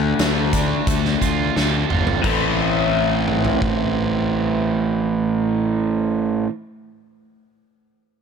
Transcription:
Already playing: fingered electric bass D2, distorted electric guitar D3 A3 A4, overdriven electric guitar A3 D4
0.19 fingered electric bass D2, distorted electric guitar A3, snare, closed hi-hat
0.53 distorted electric guitar D4, kick, closed hi-hat
0.87 fingered electric bass D2, distorted electric guitar A4, kick, closed hi-hat
1.05 snare
1.20 fingered electric bass D2, distorted electric guitar F4, kick, closed hi-hat
1.56 fingered electric bass D2, distorted electric guitar A4, snare
1.89 fingered electric bass G1, distorted electric guitar F4, mid tom
2.07 floor tom
2.22 fingered electric bass A1, distorted electric guitar A2 E3 A3 C4 E4, kick, crash
2.26 distorted electric guitar A4
3.28 mid tom
3.45 floor tom
3.62 kick

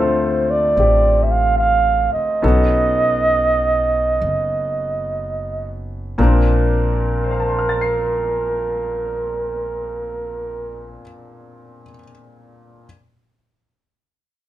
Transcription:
Already playing: upright bass D2, grand piano D3 A3 C4
0.00 grand piano F4 A4, flugelhorn C5
0.51 flugelhorn D5
0.76 upright bass A1, grand piano C4 G4
1.23 flugelhorn E5
1.31 flugelhorn F5
1.58 flugelhorn F5
2.13 flugelhorn D#5, muted upright bass stroke
2.42 upright bass B1, grand piano B3 C#4 D#4 F#4 A4
4.22 upright bass F#1
6.18 upright bass A#1, grand piano A#2 A#3 C4 D4 A#4
6.24 flugelhorn A#4
7.24 grand piano C5
7.31 grand piano F5
7.40 grand piano A5
7.49 grand piano C6
7.58 grand piano F6
7.69 grand piano A6
7.81 grand piano C7

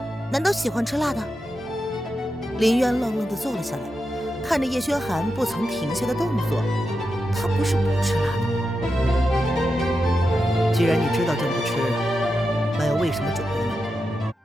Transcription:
Already playing: double bass section A1, cello section A3, viola section E5, violin section A5
0.04 violin section E4 E5
0.17 violin section C#4 C#5, viola section F5
0.30 violin section E4 E5
0.42 double bass section A1, violin section C#4 C#5, viola section E5
0.56 violin section E4 E5
0.69 violin section C#4 C#5, viola section D5
0.81 violin section E4 E5
0.93 cello section D2, double bass section D2, violin section D4 D5, viola section F4
1.19 violin section E4 E5
1.43 double bass section F1, cello section F2, violin section F4 F5, viola section A4
1.55 violin section G4 G5
1.68 violin section A4 A5
1.92 double bass section E1, cello section E2, violin section F#4 F#5
2.05 violin section E4 E5
2.17 violin section F#4 F#5
2.42 double bass section C#2, cello section C#2, violin section G4 G5, viola section G4
2.54 violin section E4 E5
2.67 violin section F#4 F#5
2.91 double bass section D2, cello section D2, violin section F4 F5, viola section A4
3.04 violin section E4 E5
3.16 violin section D4 D5
3.40 viola section F4, violin section F4 F5
3.53 violin section E4 E5
3.66 violin section D4 D5
3.90 violin section F4 F5, viola section A4
4.39 double bass section F1, cello section F2, viola section D5
4.89 double bass section G1, cello section G2, violin section G4 G5, viola section A#4
5.14 violin section A4 A5
5.38 double bass section A#1, cello section A#2, viola section G4, violin section A#4 A#5
5.51 violin section C5 C6
5.64 violin section D5 D6
5.89 double bass section A1, cello section A2, viola section F#4, violin section B4 B5
6.02 violin section A4 A5
6.14 violin section B4 B5
6.38 violin section C5 C6
6.51 violin section A4 A5
6.63 violin section B4 B5
6.87 double bass section G1, cello section G2, viola section G4, violin section A#4 A#5
7.00 violin section A4 A5
7.11 violin section G4 G5
7.35 violin section A#4 A#5, viola section A#4
7.48 violin section A4 A5
7.60 violin section G4 G5
7.85 violin section A#4 A#5, viola section D5
8.33 double bass section A#1, cello section A#2, viola section A#4
8.82 double bass section C2, cello section C3, violin section E4 E5, viola section C5
9.06 violin section F4 F5
9.30 double bass section E1, cello section E2, violin section G4 G5
9.43 violin section A4 A5
9.55 violin section A#4 A#5
9.79 double bass section F1, cello section F2, violin section G4 G5
10.03 violin section A4 A5
10.28 double bass section A1, cello section A2, violin section F4 F5, viola section A4
10.77 double bass section A#1, cello section A#2, violin section G4 G5, viola section A#4
11.02 violin section A4 A5
11.26 violin section A#4 A#5, viola section D5
11.39 violin section C5 C6
11.50 violin section D5 D6
11.75 violin section A#4 A#5
11.98 violin section G4 G5
12.23 double bass section A1, cello section A2, violin section F4 F5
12.49 violin section D4 D5
12.72 double bass section G1, cello section G2, violin section E4 E5, viola section E5
12.97 violin section F4 F5
13.22 violin section G4 G5, viola section D5
13.34 violin section A4 A5
13.46 violin section A#4 A#5
13.70 double bass section A1, cello section A2, violin section G4 G5
13.83 violin section F4 F5
13.94 violin section D4 D5
14.20 double bass section A1, cello section A2, violin section E4 E5, viola section C#5

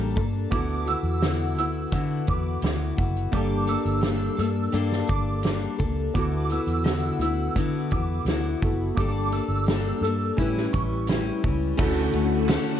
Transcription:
Already playing: fingered electric bass A1, steel-string acoustic guitar G3 A#3 D4 A4, synth keys A#3 D4 G4 A4
0.16 fingered electric bass G2, steel-string acoustic guitar A#3 D4 A4, kick, closed hi-hat
0.50 fingered electric bass D2, steel-string acoustic guitar D3 B3 E4 F#4, synth keys B3 E4 F#4, synth bell D6, kick, closed hi-hat
0.55 synth keys A4
0.86 steel-string acoustic guitar B3 E4 F#4, synth bell E6, closed hi-hat
1.03 fingered electric bass E2
1.22 steel-string acoustic guitar D3 B3 E4 F#4, snare, closed hi-hat
1.56 fingered electric bass D2, steel-string acoustic guitar B3 E4 F#4, synth bell E6, closed hi-hat
1.92 steel-string acoustic guitar D3 B3 E4 F#4, fingered electric bass D3, kick, closed hi-hat
2.27 fingered electric bass E2, steel-string acoustic guitar B3 E4 F#4, synth bell D6, kick, closed hi-hat
2.61 fingered electric bass D2, steel-string acoustic guitar D3 B3 E4 F#4, snare, closed hi-hat
2.97 fingered electric bass F#1, steel-string acoustic guitar B3 E4 F#4, kick, closed hi-hat
3.16 closed hi-hat
3.31 fingered electric bass G1, steel-string acoustic guitar G3 A#3 D4 A4, synth keys A#3 D4 G4, synth bell D6, kick, closed hi-hat
3.37 synth keys A4
3.67 steel-string acoustic guitar A#3 D4 A4, synth bell E6, closed hi-hat
3.85 fingered electric bass G1, closed hi-hat
4.01 steel-string acoustic guitar G3 A#3 D4 A4, snare, closed hi-hat
4.37 fingered electric bass G2, steel-string acoustic guitar A#3 D4 A4, synth bell E6, closed hi-hat
4.72 fingered electric bass G2, steel-string acoustic guitar G3 A#3 D4 A4, closed hi-hat
4.92 snare
5.07 fingered electric bass G1, steel-string acoustic guitar D4 A4, synth bell D6, kick, closed hi-hat
5.12 steel-string acoustic guitar A#3
5.43 steel-string acoustic guitar G3 A#3 D4 A4, snare, closed hi-hat
5.78 fingered electric bass C#2, steel-string acoustic guitar A#3 D4 A4, kick, closed hi-hat
6.14 fingered electric bass D2, steel-string acoustic guitar D3 B3 E4 F#4, synth keys B3 E4 F#4, synth bell D6, kick, closed hi-hat
6.19 synth keys A4
6.50 steel-string acoustic guitar B3 E4 F#4, synth bell E6, closed hi-hat
6.67 fingered electric bass E2, closed hi-hat
6.84 steel-string acoustic guitar D3 B3 E4 F#4, snare, closed hi-hat
7.19 fingered electric bass D2, steel-string acoustic guitar B3 E4 F#4, synth bell E6, closed hi-hat
7.56 fingered electric bass D3, steel-string acoustic guitar D3 B3 E4 F#4, kick, closed hi-hat
7.91 fingered electric bass E2, steel-string acoustic guitar B3 E4 F#4, synth bell D6, kick, closed hi-hat
8.25 fingered electric bass D2, steel-string acoustic guitar D3 B3 E4, snare, closed hi-hat
8.30 steel-string acoustic guitar F#4
8.62 fingered electric bass F#1, synth keys B3 E4 F#4 A4, steel-string acoustic guitar E4 F#4, kick, closed hi-hat
8.66 steel-string acoustic guitar B3
8.95 fingered electric bass G1, steel-string acoustic guitar G3 A#3, synth keys A#3 D4 G4, synth bell D6, kick, closed hi-hat
8.99 steel-string acoustic guitar D4 A4, synth keys A4
9.31 steel-string acoustic guitar D4 A4, synth bell E6, closed hi-hat
9.35 steel-string acoustic guitar A#3
9.48 fingered electric bass G1
9.66 steel-string acoustic guitar G3 A#3 D4 A4, snare, closed hi-hat
10.01 fingered electric bass G2, steel-string acoustic guitar D4 A4, synth bell E6, closed hi-hat
10.06 steel-string acoustic guitar A#3
10.37 steel-string acoustic guitar A2 G3 C#4 E4, fingered electric bass A2, synth keys C#4 E4 G4, kick, closed hi-hat
10.41 synth keys B4
10.57 snare
10.72 fingered electric bass A1, steel-string acoustic guitar G3 C#4 E4, synth bell C#6, kick, closed hi-hat
11.07 steel-string acoustic guitar A2 G3 C#4 E4, snare, closed hi-hat
11.43 fingered electric bass C#2, steel-string acoustic guitar G3 C#4 E4, kick, open hi-hat
11.77 fingered electric bass D2, steel-string acoustic guitar D3 A3 C#4 F#4, string machine D3 A3 F#4, synth keys C#4 E4 F#4, kick, crash
11.81 string machine C#4, synth keys A4
12.12 fingered electric bass D2, steel-string acoustic guitar A3 C#4 F#4, closed hi-hat
12.49 steel-string acoustic guitar D3 A3 C#4 F#4, snare, clap, closed hi-hat

